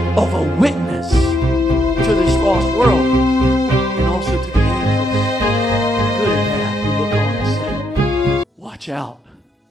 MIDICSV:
0, 0, Header, 1, 9, 480
1, 0, Start_track
1, 0, Tempo, 570342
1, 948, Time_signature, 6, 3, 24, 8
1, 7101, End_track
2, 0, Start_track
2, 0, Title_t, "Violin section"
2, 0, Program_c, 0, 48
2, 0, Note_on_c, 0, 72, 41
2, 749, Note_off_c, 0, 72, 0
2, 940, Note_on_c, 0, 72, 37
2, 3789, Note_off_c, 0, 72, 0
2, 3833, Note_on_c, 0, 75, 49
2, 6543, Note_off_c, 0, 75, 0
2, 6708, Note_on_c, 0, 77, 43
2, 7101, Note_off_c, 0, 77, 0
2, 7101, End_track
3, 0, Start_track
3, 0, Title_t, "Violin section"
3, 0, Program_c, 1, 48
3, 0, Note_on_c, 1, 68, 47
3, 745, Note_off_c, 1, 68, 0
3, 951, Note_on_c, 1, 72, 43
3, 3795, Note_off_c, 1, 72, 0
3, 3837, Note_on_c, 1, 72, 55
3, 6512, Note_off_c, 1, 72, 0
3, 6709, Note_on_c, 1, 73, 44
3, 7101, Note_off_c, 1, 73, 0
3, 7101, End_track
4, 0, Start_track
4, 0, Title_t, "Viola section"
4, 0, Program_c, 2, 48
4, 0, Note_on_c, 2, 65, 37
4, 745, Note_off_c, 2, 65, 0
4, 943, Note_on_c, 2, 67, 37
4, 1169, Note_off_c, 2, 67, 0
4, 1184, Note_on_c, 2, 67, 27
4, 1251, Note_off_c, 2, 67, 0
4, 1421, Note_on_c, 2, 67, 29
4, 1488, Note_off_c, 2, 67, 0
4, 1658, Note_on_c, 2, 67, 41
4, 1886, Note_off_c, 2, 67, 0
4, 1899, Note_on_c, 2, 67, 38
4, 1966, Note_off_c, 2, 67, 0
4, 2129, Note_on_c, 2, 67, 39
4, 2196, Note_off_c, 2, 67, 0
4, 2370, Note_on_c, 2, 67, 53
4, 2602, Note_off_c, 2, 67, 0
4, 2628, Note_on_c, 2, 67, 36
4, 2695, Note_off_c, 2, 67, 0
4, 2871, Note_on_c, 2, 67, 41
4, 2938, Note_off_c, 2, 67, 0
4, 3114, Note_on_c, 2, 67, 58
4, 3335, Note_off_c, 2, 67, 0
4, 3348, Note_on_c, 2, 67, 45
4, 3415, Note_off_c, 2, 67, 0
4, 3581, Note_on_c, 2, 67, 39
4, 3649, Note_off_c, 2, 67, 0
4, 3832, Note_on_c, 2, 68, 49
4, 4053, Note_off_c, 2, 68, 0
4, 4067, Note_on_c, 2, 68, 30
4, 4135, Note_off_c, 2, 68, 0
4, 4321, Note_on_c, 2, 68, 32
4, 4388, Note_off_c, 2, 68, 0
4, 4549, Note_on_c, 2, 68, 49
4, 4768, Note_off_c, 2, 68, 0
4, 4778, Note_on_c, 2, 68, 35
4, 4845, Note_off_c, 2, 68, 0
4, 5027, Note_on_c, 2, 68, 37
4, 5095, Note_off_c, 2, 68, 0
4, 5258, Note_on_c, 2, 68, 37
4, 5486, Note_off_c, 2, 68, 0
4, 5515, Note_on_c, 2, 68, 23
4, 5583, Note_off_c, 2, 68, 0
4, 5756, Note_on_c, 2, 68, 26
4, 5823, Note_off_c, 2, 68, 0
4, 5981, Note_on_c, 2, 68, 36
4, 6208, Note_off_c, 2, 68, 0
4, 6228, Note_on_c, 2, 68, 31
4, 6295, Note_off_c, 2, 68, 0
4, 6450, Note_on_c, 2, 68, 33
4, 6517, Note_off_c, 2, 68, 0
4, 6700, Note_on_c, 2, 68, 42
4, 6927, Note_off_c, 2, 68, 0
4, 6945, Note_on_c, 2, 68, 28
4, 7012, Note_off_c, 2, 68, 0
4, 7101, End_track
5, 0, Start_track
5, 0, Title_t, "French horn section"
5, 0, Program_c, 3, 60
5, 695, Note_on_c, 3, 65, 51
5, 925, Note_off_c, 3, 65, 0
5, 932, Note_on_c, 3, 64, 63
5, 1643, Note_off_c, 3, 64, 0
5, 1653, Note_on_c, 3, 64, 65
5, 2366, Note_off_c, 3, 64, 0
5, 2382, Note_on_c, 3, 60, 72
5, 3102, Note_on_c, 3, 55, 62
5, 3105, Note_off_c, 3, 60, 0
5, 3585, Note_off_c, 3, 55, 0
5, 3844, Note_on_c, 3, 60, 73
5, 4522, Note_off_c, 3, 60, 0
5, 4553, Note_on_c, 3, 58, 62
5, 5270, Note_off_c, 3, 58, 0
5, 5274, Note_on_c, 3, 56, 51
5, 6111, Note_off_c, 3, 56, 0
5, 6111, Note_on_c, 3, 58, 39
5, 6230, Note_off_c, 3, 58, 0
5, 6241, Note_on_c, 3, 60, 37
5, 6351, Note_on_c, 3, 63, 42
5, 6355, Note_off_c, 3, 60, 0
5, 6470, Note_off_c, 3, 63, 0
5, 6481, Note_on_c, 3, 61, 43
5, 6587, Note_on_c, 3, 63, 41
5, 6593, Note_off_c, 3, 61, 0
5, 6708, Note_off_c, 3, 63, 0
5, 6720, Note_on_c, 3, 65, 65
5, 7101, Note_off_c, 3, 65, 0
5, 7101, End_track
6, 0, Start_track
6, 0, Title_t, "Cello section"
6, 0, Program_c, 4, 48
6, 0, Note_on_c, 4, 41, 45
6, 750, Note_off_c, 4, 41, 0
6, 940, Note_on_c, 4, 48, 41
6, 1008, Note_off_c, 4, 48, 0
6, 1190, Note_on_c, 4, 48, 33
6, 1257, Note_off_c, 4, 48, 0
6, 1424, Note_on_c, 4, 48, 35
6, 1491, Note_off_c, 4, 48, 0
6, 1672, Note_on_c, 4, 48, 43
6, 1739, Note_off_c, 4, 48, 0
6, 1906, Note_on_c, 4, 48, 37
6, 1973, Note_off_c, 4, 48, 0
6, 2154, Note_on_c, 4, 48, 38
6, 2221, Note_off_c, 4, 48, 0
6, 2395, Note_on_c, 4, 48, 53
6, 2463, Note_off_c, 4, 48, 0
6, 2638, Note_on_c, 4, 48, 43
6, 2706, Note_off_c, 4, 48, 0
6, 2886, Note_on_c, 4, 48, 44
6, 2953, Note_off_c, 4, 48, 0
6, 3124, Note_on_c, 4, 48, 57
6, 3192, Note_off_c, 4, 48, 0
6, 3351, Note_on_c, 4, 48, 43
6, 3418, Note_off_c, 4, 48, 0
6, 3594, Note_on_c, 4, 48, 44
6, 3661, Note_off_c, 4, 48, 0
6, 3831, Note_on_c, 4, 44, 57
6, 3898, Note_off_c, 4, 44, 0
6, 4074, Note_on_c, 4, 44, 44
6, 4142, Note_off_c, 4, 44, 0
6, 4312, Note_on_c, 4, 44, 41
6, 4379, Note_off_c, 4, 44, 0
6, 4549, Note_on_c, 4, 44, 47
6, 4617, Note_off_c, 4, 44, 0
6, 4790, Note_on_c, 4, 44, 33
6, 4857, Note_off_c, 4, 44, 0
6, 5022, Note_on_c, 4, 44, 30
6, 5090, Note_off_c, 4, 44, 0
6, 5263, Note_on_c, 4, 44, 38
6, 5331, Note_off_c, 4, 44, 0
6, 5508, Note_on_c, 4, 44, 29
6, 5575, Note_off_c, 4, 44, 0
6, 5744, Note_on_c, 4, 44, 31
6, 5812, Note_off_c, 4, 44, 0
6, 5993, Note_on_c, 4, 44, 38
6, 6061, Note_off_c, 4, 44, 0
6, 6242, Note_on_c, 4, 44, 27
6, 6309, Note_off_c, 4, 44, 0
6, 6477, Note_on_c, 4, 44, 25
6, 6545, Note_off_c, 4, 44, 0
6, 6706, Note_on_c, 4, 37, 45
6, 6773, Note_off_c, 4, 37, 0
6, 6950, Note_on_c, 4, 37, 38
6, 7017, Note_off_c, 4, 37, 0
6, 7101, End_track
7, 0, Start_track
7, 0, Title_t, "Double bass section"
7, 0, Program_c, 5, 48
7, 956, Note_on_c, 5, 36, 41
7, 1023, Note_off_c, 5, 36, 0
7, 1194, Note_on_c, 5, 36, 29
7, 1261, Note_off_c, 5, 36, 0
7, 1436, Note_on_c, 5, 36, 34
7, 1503, Note_off_c, 5, 36, 0
7, 1672, Note_on_c, 5, 36, 49
7, 1740, Note_off_c, 5, 36, 0
7, 1909, Note_on_c, 5, 36, 39
7, 1977, Note_off_c, 5, 36, 0
7, 2148, Note_on_c, 5, 36, 34
7, 2215, Note_off_c, 5, 36, 0
7, 2383, Note_on_c, 5, 36, 56
7, 2451, Note_off_c, 5, 36, 0
7, 2628, Note_on_c, 5, 36, 44
7, 2695, Note_off_c, 5, 36, 0
7, 2866, Note_on_c, 5, 36, 44
7, 2934, Note_off_c, 5, 36, 0
7, 3112, Note_on_c, 5, 36, 59
7, 3179, Note_off_c, 5, 36, 0
7, 3350, Note_on_c, 5, 36, 47
7, 3418, Note_off_c, 5, 36, 0
7, 3592, Note_on_c, 5, 36, 41
7, 3660, Note_off_c, 5, 36, 0
7, 3831, Note_on_c, 5, 32, 59
7, 3899, Note_off_c, 5, 32, 0
7, 4072, Note_on_c, 5, 32, 39
7, 4139, Note_off_c, 5, 32, 0
7, 4308, Note_on_c, 5, 32, 38
7, 4375, Note_off_c, 5, 32, 0
7, 4552, Note_on_c, 5, 32, 48
7, 4619, Note_off_c, 5, 32, 0
7, 4790, Note_on_c, 5, 32, 36
7, 4857, Note_off_c, 5, 32, 0
7, 5032, Note_on_c, 5, 32, 27
7, 5099, Note_off_c, 5, 32, 0
7, 5271, Note_on_c, 5, 32, 38
7, 5338, Note_off_c, 5, 32, 0
7, 5508, Note_on_c, 5, 32, 29
7, 5575, Note_off_c, 5, 32, 0
7, 5748, Note_on_c, 5, 32, 29
7, 5815, Note_off_c, 5, 32, 0
7, 5991, Note_on_c, 5, 32, 35
7, 6058, Note_off_c, 5, 32, 0
7, 6221, Note_on_c, 5, 32, 29
7, 6289, Note_off_c, 5, 32, 0
7, 6468, Note_on_c, 5, 32, 25
7, 6536, Note_off_c, 5, 32, 0
7, 6706, Note_on_c, 5, 37, 46
7, 6774, Note_off_c, 5, 37, 0
7, 6951, Note_on_c, 5, 37, 33
7, 7019, Note_off_c, 5, 37, 0
7, 7101, End_track
8, 0, Start_track
8, 0, Title_t, "Sub drop"
8, 0, Program_c, 6, 103
8, 948, Note_on_c, 6, 60, 41
8, 2387, Note_off_c, 6, 60, 0
8, 7101, End_track
9, 0, Start_track
9, 0, Title_t, "Taiko and cinematic ensemble drums"
9, 944, Note_on_c, 9, 41, 43
9, 1029, Note_off_c, 9, 41, 0
9, 3829, Note_on_c, 9, 41, 54
9, 3914, Note_off_c, 9, 41, 0
9, 6702, Note_on_c, 9, 41, 51
9, 6787, Note_off_c, 9, 41, 0
9, 7101, End_track
0, 0, End_of_file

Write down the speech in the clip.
of a witness to this lost world and also to the angels good and bad, who look on and say, Watch out.